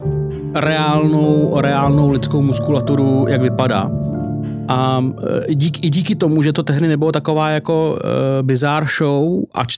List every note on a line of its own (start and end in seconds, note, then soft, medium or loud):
0.02 1.79 D2 soft
0.02 0.64 G4 medium
0.35 0.83 D3 soft
0.63 0.95 E3 soft
0.63 0.94 A4 medium
0.94 1.42 D3 soft
0.94 1.24 G4 soft
1.24 1.72 G3 soft
1.24 1.53 C5 medium
1.53 1.84 A#3 soft
1.53 1.84 A#4 soft
1.83 3.90 D2 soft
1.83 2.51 C#5 medium
2.17 2.74 A2 soft
2.52 2.90 A#2 soft
2.52 2.89 D5 medium
2.87 3.55 A2 soft
2.87 4.16 E5 medium
3.29 4.01 G3 soft
3.75 4.02 A3 soft
3.91 7.56 D2 soft
3.91 7.59 A2 soft
3.99 7.63 F3 soft
4.04 7.68 A3 soft
4.04 7.72 D4 soft
4.12 7.77 F4 soft
4.12 7.79 F5 soft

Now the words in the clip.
reálnou, reálnou lidskou muskulaturu, jak vypadá. A i díky, i díky tomu, že to tehdy nebylo taková jako uh, bizár show, ač